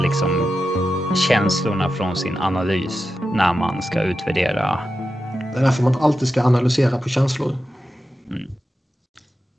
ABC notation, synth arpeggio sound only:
X:1
M:4/4
L:1/16
Q:1/4=85
K:Amix
V:1 name="Synth arpeggio sound" clef=bass
C, z ^A,,2 F,,2 F,2 F, z C,2 C, z A,,2 | A,,2 A,2 A, z E,2 E, z C,2 A,,2 A,2 | A, z E,2 E, z C,2 A,,2 A,,2 E, z G,2 |]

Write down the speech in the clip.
liksom känslorna från sin analys när man ska utvärdera. Det är därför man alltid ska analysera på känslor. Mm.